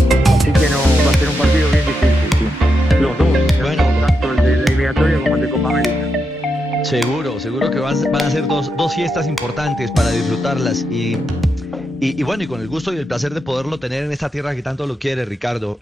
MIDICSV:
0, 0, Header, 1, 9, 480
1, 0, Start_track
1, 0, Key_signature, -1, "minor"
1, 0, Tempo, 588235
1, 450, Time_signature, 4, 2, 24, 8
1, 12104, End_track
2, 0, Start_track
2, 0, Title_t, "Synth pluck"
2, 0, Program_c, 0, 84
2, 210, Note_on_c, 0, 79, 89
2, 289, Note_off_c, 0, 79, 0
2, 450, Note_on_c, 0, 72, 99
2, 607, Note_off_c, 0, 72, 0
2, 811, Note_on_c, 0, 74, 79
2, 889, Note_off_c, 0, 74, 0
2, 931, Note_on_c, 0, 72, 80
2, 1088, Note_off_c, 0, 72, 0
2, 1172, Note_on_c, 0, 72, 85
2, 1250, Note_off_c, 0, 72, 0
2, 1411, Note_on_c, 0, 74, 86
2, 1568, Note_off_c, 0, 74, 0
2, 1652, Note_on_c, 0, 74, 88
2, 1730, Note_off_c, 0, 74, 0
2, 2371, Note_on_c, 0, 72, 102
2, 2528, Note_off_c, 0, 72, 0
2, 2731, Note_on_c, 0, 72, 76
2, 2810, Note_off_c, 0, 72, 0
2, 2850, Note_on_c, 0, 74, 77
2, 3008, Note_off_c, 0, 74, 0
2, 3092, Note_on_c, 0, 77, 92
2, 3170, Note_off_c, 0, 77, 0
2, 3332, Note_on_c, 0, 77, 89
2, 3489, Note_off_c, 0, 77, 0
2, 3572, Note_on_c, 0, 74, 88
2, 3650, Note_off_c, 0, 74, 0
2, 4291, Note_on_c, 0, 74, 100
2, 4448, Note_off_c, 0, 74, 0
2, 4651, Note_on_c, 0, 77, 77
2, 4729, Note_off_c, 0, 77, 0
2, 4770, Note_on_c, 0, 74, 86
2, 4928, Note_off_c, 0, 74, 0
2, 5011, Note_on_c, 0, 74, 83
2, 5089, Note_off_c, 0, 74, 0
2, 5252, Note_on_c, 0, 77, 89
2, 5408, Note_off_c, 0, 77, 0
2, 5492, Note_on_c, 0, 77, 74
2, 5570, Note_off_c, 0, 77, 0
2, 6211, Note_on_c, 0, 74, 98
2, 6368, Note_off_c, 0, 74, 0
2, 6571, Note_on_c, 0, 74, 74
2, 6649, Note_off_c, 0, 74, 0
2, 6691, Note_on_c, 0, 77, 82
2, 6848, Note_off_c, 0, 77, 0
2, 6932, Note_on_c, 0, 79, 75
2, 7010, Note_off_c, 0, 79, 0
2, 7170, Note_on_c, 0, 79, 92
2, 7328, Note_off_c, 0, 79, 0
2, 7409, Note_on_c, 0, 77, 80
2, 7488, Note_off_c, 0, 77, 0
2, 7890, Note_on_c, 0, 79, 84
2, 7969, Note_off_c, 0, 79, 0
2, 8129, Note_on_c, 0, 77, 80
2, 9537, Note_off_c, 0, 77, 0
2, 12104, End_track
3, 0, Start_track
3, 0, Title_t, "Clean electric guitar"
3, 0, Program_c, 1, 27
3, 87, Note_on_c, 1, 72, 96
3, 93, Note_on_c, 1, 67, 81
3, 98, Note_on_c, 1, 64, 78
3, 102, Note_on_c, 1, 58, 72
3, 198, Note_off_c, 1, 58, 0
3, 202, Note_off_c, 1, 64, 0
3, 206, Note_off_c, 1, 67, 0
3, 209, Note_off_c, 1, 72, 0
3, 445, Note_on_c, 1, 57, 85
3, 451, Note_on_c, 1, 62, 79
3, 456, Note_on_c, 1, 65, 88
3, 461, Note_on_c, 1, 72, 83
3, 668, Note_off_c, 1, 57, 0
3, 672, Note_off_c, 1, 62, 0
3, 674, Note_off_c, 1, 65, 0
3, 676, Note_off_c, 1, 72, 0
3, 805, Note_on_c, 1, 72, 67
3, 811, Note_on_c, 1, 65, 54
3, 817, Note_on_c, 1, 62, 58
3, 821, Note_on_c, 1, 57, 50
3, 917, Note_off_c, 1, 57, 0
3, 921, Note_off_c, 1, 62, 0
3, 925, Note_off_c, 1, 65, 0
3, 928, Note_off_c, 1, 72, 0
3, 1166, Note_on_c, 1, 57, 81
3, 1173, Note_on_c, 1, 62, 90
3, 1177, Note_on_c, 1, 65, 87
3, 1182, Note_on_c, 1, 72, 97
3, 1276, Note_off_c, 1, 72, 0
3, 1282, Note_off_c, 1, 65, 0
3, 1286, Note_on_c, 1, 72, 62
3, 1287, Note_off_c, 1, 62, 0
3, 1292, Note_off_c, 1, 57, 0
3, 1292, Note_on_c, 1, 65, 59
3, 1297, Note_on_c, 1, 62, 59
3, 1302, Note_on_c, 1, 57, 53
3, 1398, Note_off_c, 1, 57, 0
3, 1402, Note_off_c, 1, 62, 0
3, 1405, Note_off_c, 1, 65, 0
3, 1408, Note_off_c, 1, 72, 0
3, 1526, Note_on_c, 1, 72, 77
3, 1532, Note_on_c, 1, 65, 72
3, 1537, Note_on_c, 1, 62, 74
3, 1542, Note_on_c, 1, 57, 73
3, 1638, Note_off_c, 1, 57, 0
3, 1643, Note_off_c, 1, 62, 0
3, 1646, Note_off_c, 1, 65, 0
3, 1649, Note_off_c, 1, 72, 0
3, 2126, Note_on_c, 1, 57, 82
3, 2133, Note_on_c, 1, 62, 76
3, 2138, Note_on_c, 1, 65, 77
3, 2142, Note_on_c, 1, 72, 81
3, 2237, Note_off_c, 1, 72, 0
3, 2243, Note_off_c, 1, 65, 0
3, 2246, Note_on_c, 1, 72, 64
3, 2248, Note_off_c, 1, 62, 0
3, 2253, Note_off_c, 1, 57, 0
3, 2253, Note_on_c, 1, 65, 59
3, 2258, Note_on_c, 1, 62, 50
3, 2263, Note_on_c, 1, 57, 48
3, 2357, Note_off_c, 1, 57, 0
3, 2363, Note_off_c, 1, 62, 0
3, 2366, Note_on_c, 1, 57, 81
3, 2368, Note_off_c, 1, 65, 0
3, 2371, Note_off_c, 1, 72, 0
3, 2373, Note_on_c, 1, 62, 83
3, 2378, Note_on_c, 1, 65, 88
3, 2382, Note_on_c, 1, 72, 92
3, 2589, Note_off_c, 1, 57, 0
3, 2592, Note_off_c, 1, 62, 0
3, 2595, Note_off_c, 1, 65, 0
3, 2597, Note_off_c, 1, 72, 0
3, 2726, Note_on_c, 1, 72, 62
3, 2733, Note_on_c, 1, 65, 61
3, 2738, Note_on_c, 1, 62, 57
3, 2742, Note_on_c, 1, 57, 54
3, 2838, Note_off_c, 1, 57, 0
3, 2843, Note_off_c, 1, 62, 0
3, 2846, Note_off_c, 1, 65, 0
3, 2850, Note_off_c, 1, 72, 0
3, 3087, Note_on_c, 1, 57, 90
3, 3093, Note_on_c, 1, 62, 93
3, 3098, Note_on_c, 1, 65, 84
3, 3102, Note_on_c, 1, 72, 89
3, 3198, Note_off_c, 1, 72, 0
3, 3204, Note_off_c, 1, 65, 0
3, 3208, Note_on_c, 1, 72, 56
3, 3209, Note_off_c, 1, 62, 0
3, 3214, Note_off_c, 1, 57, 0
3, 3214, Note_on_c, 1, 65, 52
3, 3219, Note_on_c, 1, 62, 57
3, 3224, Note_on_c, 1, 57, 52
3, 3319, Note_off_c, 1, 57, 0
3, 3323, Note_off_c, 1, 62, 0
3, 3327, Note_off_c, 1, 65, 0
3, 3330, Note_off_c, 1, 72, 0
3, 3447, Note_on_c, 1, 72, 83
3, 3453, Note_on_c, 1, 65, 76
3, 3458, Note_on_c, 1, 62, 67
3, 3463, Note_on_c, 1, 57, 72
3, 3558, Note_off_c, 1, 57, 0
3, 3563, Note_off_c, 1, 62, 0
3, 3566, Note_off_c, 1, 65, 0
3, 3570, Note_off_c, 1, 72, 0
3, 4047, Note_on_c, 1, 57, 81
3, 4053, Note_on_c, 1, 62, 77
3, 4058, Note_on_c, 1, 65, 81
3, 4062, Note_on_c, 1, 72, 83
3, 4156, Note_off_c, 1, 72, 0
3, 4162, Note_off_c, 1, 65, 0
3, 4166, Note_on_c, 1, 72, 63
3, 4168, Note_off_c, 1, 62, 0
3, 4172, Note_off_c, 1, 57, 0
3, 4172, Note_on_c, 1, 65, 56
3, 4177, Note_on_c, 1, 62, 50
3, 4182, Note_on_c, 1, 57, 47
3, 4291, Note_off_c, 1, 72, 0
3, 4294, Note_off_c, 1, 65, 0
3, 4297, Note_off_c, 1, 62, 0
3, 4299, Note_off_c, 1, 57, 0
3, 12104, End_track
4, 0, Start_track
4, 0, Title_t, "String machine"
4, 0, Program_c, 2, 50
4, 0, Note_on_c, 2, 48, 81
4, 0, Note_on_c, 2, 58, 70
4, 0, Note_on_c, 2, 64, 90
4, 441, Note_off_c, 2, 48, 0
4, 441, Note_off_c, 2, 58, 0
4, 441, Note_off_c, 2, 64, 0
4, 451, Note_on_c, 2, 50, 78
4, 451, Note_on_c, 2, 60, 73
4, 451, Note_on_c, 2, 65, 89
4, 2352, Note_off_c, 2, 60, 0
4, 2372, Note_on_c, 2, 62, 71
4, 4258, Note_off_c, 2, 65, 0
4, 4272, Note_off_c, 2, 62, 0
4, 4290, Note_on_c, 2, 60, 84
4, 4291, Note_on_c, 2, 69, 73
4, 6178, Note_off_c, 2, 50, 0
4, 6191, Note_off_c, 2, 60, 0
4, 6191, Note_off_c, 2, 69, 0
4, 6210, Note_on_c, 2, 55, 78
4, 6210, Note_on_c, 2, 70, 85
4, 6211, Note_on_c, 2, 62, 69
4, 8111, Note_off_c, 2, 55, 0
4, 8111, Note_off_c, 2, 70, 0
4, 8112, Note_off_c, 2, 62, 0
4, 8130, Note_on_c, 2, 50, 78
4, 8130, Note_on_c, 2, 65, 84
4, 8131, Note_on_c, 2, 60, 70
4, 10670, Note_off_c, 2, 50, 0
4, 10670, Note_off_c, 2, 65, 0
4, 10671, Note_off_c, 2, 60, 0
4, 12104, End_track
5, 0, Start_track
5, 0, Title_t, "Tine electric piano"
5, 0, Program_c, 3, 4
5, 0, Note_on_c, 3, 58, 76
5, 0, Note_on_c, 3, 60, 68
5, 0, Note_on_c, 3, 64, 71
5, 0, Note_on_c, 3, 67, 69
5, 0, Note_on_c, 3, 72, 84
5, 114, Note_off_c, 3, 58, 0
5, 114, Note_off_c, 3, 60, 0
5, 115, Note_off_c, 3, 64, 0
5, 115, Note_off_c, 3, 67, 0
5, 116, Note_off_c, 3, 72, 0
5, 449, Note_on_c, 3, 53, 70
5, 450, Note_on_c, 3, 60, 65
5, 452, Note_on_c, 3, 62, 68
5, 453, Note_on_c, 3, 69, 78
5, 578, Note_off_c, 3, 53, 0
5, 578, Note_off_c, 3, 60, 0
5, 579, Note_off_c, 3, 62, 0
5, 580, Note_off_c, 3, 69, 0
5, 689, Note_on_c, 3, 53, 70
5, 691, Note_on_c, 3, 60, 68
5, 692, Note_on_c, 3, 62, 66
5, 694, Note_on_c, 3, 69, 78
5, 1202, Note_off_c, 3, 53, 0
5, 1203, Note_off_c, 3, 60, 0
5, 1204, Note_off_c, 3, 62, 0
5, 1204, Note_off_c, 3, 69, 0
5, 2369, Note_on_c, 3, 53, 71
5, 2370, Note_on_c, 3, 60, 65
5, 2372, Note_on_c, 3, 62, 63
5, 2373, Note_on_c, 3, 69, 76
5, 2498, Note_off_c, 3, 53, 0
5, 2498, Note_off_c, 3, 60, 0
5, 2499, Note_off_c, 3, 62, 0
5, 2500, Note_off_c, 3, 69, 0
5, 2608, Note_on_c, 3, 53, 72
5, 2609, Note_on_c, 3, 60, 64
5, 2611, Note_on_c, 3, 62, 65
5, 2612, Note_on_c, 3, 67, 77
5, 3122, Note_off_c, 3, 53, 0
5, 3122, Note_off_c, 3, 60, 0
5, 3123, Note_off_c, 3, 62, 0
5, 3123, Note_off_c, 3, 67, 0
5, 4289, Note_on_c, 3, 38, 71
5, 4290, Note_on_c, 3, 53, 64
5, 4291, Note_on_c, 3, 58, 66
5, 4292, Note_on_c, 3, 62, 66
5, 4293, Note_on_c, 3, 69, 76
5, 4418, Note_off_c, 3, 38, 0
5, 4418, Note_off_c, 3, 53, 0
5, 4419, Note_off_c, 3, 58, 0
5, 4419, Note_off_c, 3, 62, 0
5, 4420, Note_off_c, 3, 69, 0
5, 4529, Note_on_c, 3, 38, 71
5, 4530, Note_on_c, 3, 53, 66
5, 4531, Note_on_c, 3, 58, 68
5, 4532, Note_on_c, 3, 62, 66
5, 4533, Note_on_c, 3, 69, 79
5, 5042, Note_off_c, 3, 38, 0
5, 5043, Note_off_c, 3, 53, 0
5, 5043, Note_off_c, 3, 58, 0
5, 5044, Note_off_c, 3, 62, 0
5, 5044, Note_off_c, 3, 69, 0
5, 6209, Note_on_c, 3, 55, 71
5, 6210, Note_on_c, 3, 58, 64
5, 6212, Note_on_c, 3, 62, 64
5, 6213, Note_on_c, 3, 70, 78
5, 6338, Note_off_c, 3, 55, 0
5, 6339, Note_off_c, 3, 58, 0
5, 6339, Note_off_c, 3, 62, 0
5, 6340, Note_off_c, 3, 70, 0
5, 6449, Note_on_c, 3, 55, 69
5, 6451, Note_on_c, 3, 58, 63
5, 6452, Note_on_c, 3, 62, 66
5, 6453, Note_on_c, 3, 70, 75
5, 6962, Note_off_c, 3, 55, 0
5, 6963, Note_off_c, 3, 58, 0
5, 6964, Note_off_c, 3, 62, 0
5, 6964, Note_off_c, 3, 70, 0
5, 8114, Note_on_c, 3, 53, 76
5, 8125, Note_on_c, 3, 60, 69
5, 8136, Note_on_c, 3, 62, 72
5, 8147, Note_on_c, 3, 69, 80
5, 11234, Note_off_c, 3, 53, 0
5, 11239, Note_off_c, 3, 60, 0
5, 11245, Note_off_c, 3, 62, 0
5, 11250, Note_off_c, 3, 69, 0
5, 12104, End_track
6, 0, Start_track
6, 0, Title_t, "Analog synth bass"
6, 0, Program_c, 4, 38
6, 90, Note_on_c, 4, 36, 95
6, 177, Note_off_c, 4, 36, 0
6, 210, Note_on_c, 4, 36, 91
6, 383, Note_off_c, 4, 36, 0
6, 690, Note_on_c, 4, 38, 89
6, 1037, Note_off_c, 4, 38, 0
6, 1171, Note_on_c, 4, 38, 90
6, 1517, Note_off_c, 4, 38, 0
6, 1650, Note_on_c, 4, 38, 91
6, 1824, Note_off_c, 4, 38, 0
6, 1892, Note_on_c, 4, 38, 102
6, 2065, Note_off_c, 4, 38, 0
6, 2131, Note_on_c, 4, 38, 95
6, 2478, Note_off_c, 4, 38, 0
6, 2611, Note_on_c, 4, 38, 90
6, 2958, Note_off_c, 4, 38, 0
6, 3091, Note_on_c, 4, 38, 90
6, 3438, Note_off_c, 4, 38, 0
6, 3571, Note_on_c, 4, 38, 90
6, 3744, Note_off_c, 4, 38, 0
6, 3812, Note_on_c, 4, 38, 102
6, 3985, Note_off_c, 4, 38, 0
6, 4051, Note_on_c, 4, 38, 100
6, 4224, Note_off_c, 4, 38, 0
6, 12104, End_track
7, 0, Start_track
7, 0, Title_t, "Downlifter"
7, 0, Program_c, 5, 103
7, 451, Note_on_c, 5, 60, 81
7, 4291, Note_off_c, 5, 60, 0
7, 12104, End_track
8, 0, Start_track
8, 0, Title_t, "Muted clean electric guitar strokes"
8, 208, Note_on_c, 9, 29, 44
8, 289, Note_off_c, 9, 29, 0
8, 327, Note_on_c, 9, 29, 51
8, 408, Note_off_c, 9, 29, 0
8, 687, Note_on_c, 9, 29, 40
8, 769, Note_off_c, 9, 29, 0
8, 927, Note_on_c, 9, 29, 36
8, 1008, Note_off_c, 9, 29, 0
8, 1047, Note_on_c, 9, 29, 43
8, 1128, Note_off_c, 9, 29, 0
8, 1407, Note_on_c, 9, 29, 36
8, 1489, Note_off_c, 9, 29, 0
8, 1648, Note_on_c, 9, 29, 37
8, 1729, Note_off_c, 9, 29, 0
8, 1767, Note_on_c, 9, 29, 45
8, 1848, Note_off_c, 9, 29, 0
8, 1888, Note_on_c, 9, 29, 40
8, 1969, Note_off_c, 9, 29, 0
8, 2008, Note_on_c, 9, 29, 47
8, 2090, Note_off_c, 9, 29, 0
8, 2608, Note_on_c, 9, 29, 42
8, 2690, Note_off_c, 9, 29, 0
8, 2848, Note_on_c, 9, 29, 38
8, 2930, Note_off_c, 9, 29, 0
8, 2969, Note_on_c, 9, 29, 45
8, 3050, Note_off_c, 9, 29, 0
8, 3329, Note_on_c, 9, 29, 43
8, 3410, Note_off_c, 9, 29, 0
8, 3568, Note_on_c, 9, 29, 41
8, 3650, Note_off_c, 9, 29, 0
8, 3688, Note_on_c, 9, 29, 45
8, 3770, Note_off_c, 9, 29, 0
8, 3808, Note_on_c, 9, 29, 44
8, 3890, Note_off_c, 9, 29, 0
8, 3928, Note_on_c, 9, 29, 45
8, 4010, Note_off_c, 9, 29, 0
8, 12104, End_track
9, 0, Start_track
9, 0, Title_t, "Drums"
9, 89, Note_on_c, 9, 42, 55
9, 89, Note_on_c, 9, 82, 56
9, 90, Note_on_c, 9, 47, 70
9, 170, Note_off_c, 9, 42, 0
9, 170, Note_off_c, 9, 82, 0
9, 172, Note_off_c, 9, 47, 0
9, 208, Note_on_c, 9, 46, 88
9, 208, Note_on_c, 9, 82, 60
9, 210, Note_on_c, 9, 45, 105
9, 290, Note_off_c, 9, 46, 0
9, 290, Note_off_c, 9, 82, 0
9, 291, Note_off_c, 9, 45, 0
9, 329, Note_on_c, 9, 42, 57
9, 329, Note_on_c, 9, 82, 82
9, 330, Note_on_c, 9, 43, 101
9, 411, Note_off_c, 9, 42, 0
9, 411, Note_off_c, 9, 43, 0
9, 411, Note_off_c, 9, 82, 0
9, 451, Note_on_c, 9, 36, 116
9, 532, Note_off_c, 9, 36, 0
9, 929, Note_on_c, 9, 26, 110
9, 930, Note_on_c, 9, 36, 114
9, 1011, Note_off_c, 9, 26, 0
9, 1011, Note_off_c, 9, 36, 0
9, 1412, Note_on_c, 9, 36, 105
9, 1494, Note_off_c, 9, 36, 0
9, 1892, Note_on_c, 9, 26, 109
9, 1892, Note_on_c, 9, 36, 114
9, 1973, Note_off_c, 9, 26, 0
9, 1974, Note_off_c, 9, 36, 0
9, 2371, Note_on_c, 9, 36, 110
9, 2453, Note_off_c, 9, 36, 0
9, 2850, Note_on_c, 9, 26, 102
9, 2850, Note_on_c, 9, 36, 117
9, 2931, Note_off_c, 9, 26, 0
9, 2931, Note_off_c, 9, 36, 0
9, 3332, Note_on_c, 9, 36, 103
9, 3414, Note_off_c, 9, 36, 0
9, 3812, Note_on_c, 9, 26, 107
9, 3812, Note_on_c, 9, 36, 111
9, 3893, Note_off_c, 9, 26, 0
9, 3894, Note_off_c, 9, 36, 0
9, 4770, Note_on_c, 9, 26, 103
9, 4851, Note_off_c, 9, 26, 0
9, 5732, Note_on_c, 9, 26, 101
9, 5813, Note_off_c, 9, 26, 0
9, 6690, Note_on_c, 9, 26, 102
9, 6772, Note_off_c, 9, 26, 0
9, 7652, Note_on_c, 9, 26, 101
9, 7734, Note_off_c, 9, 26, 0
9, 8131, Note_on_c, 9, 36, 99
9, 8131, Note_on_c, 9, 49, 79
9, 8212, Note_off_c, 9, 36, 0
9, 8212, Note_off_c, 9, 49, 0
9, 9091, Note_on_c, 9, 47, 51
9, 9172, Note_off_c, 9, 47, 0
9, 9210, Note_on_c, 9, 43, 69
9, 9292, Note_off_c, 9, 43, 0
9, 9330, Note_on_c, 9, 36, 84
9, 9412, Note_off_c, 9, 36, 0
9, 12104, End_track
0, 0, End_of_file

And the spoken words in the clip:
Así que no va a ser un partido bien difícil, sí. Los dos, tanto, el de la eliminatoria como el de Copa América. Seguro, seguro que van a ser dos, dos fiestas importantes para disfrutarlas y y, bueno, y con el gusto y el placer de poderlo tener en esta tierra que tanto lo quiere, Ricardo.